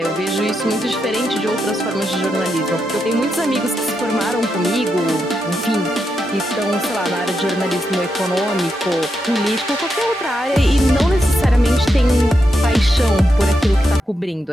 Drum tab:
CC |----------------|----------------|----------------|----------------|
HH |xxoxxxoxxxoxxxox|xxoxxxoxxxoxxxox|xxoxxxoxxxoxxxox|xxoxxxoxxxoxxxox|
SD |----------------|----------------|o--o--o-o-----o-|o-----o-o--o--o-|
BD |----------------|----------------|----------------|----------------|

CC |----------------|----------------|x---------------|----------------|
HH |xxoxxxoxxxoxxxox|xxoxxxoxxxox----|xxoxxxoxxxoxxxox|xxoxxxoxxxoxxxox|
SD |o-o-o-o-o-o-o-o-|oooooooooooo----|----o-------o---|----o-------o---|
BD |----------------|----------------|o---o---o---o---|o---o---o---o---|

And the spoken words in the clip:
Eu vejo isso muito diferente de outras formas de jornalismo, porque eu tenho muitos amigos que se formaram comigo, enfim, que estão, sei lá, na área de jornalismo econômico, político, qualquer outra área, e não necessariamente tem paixão por aquilo que está cobrindo.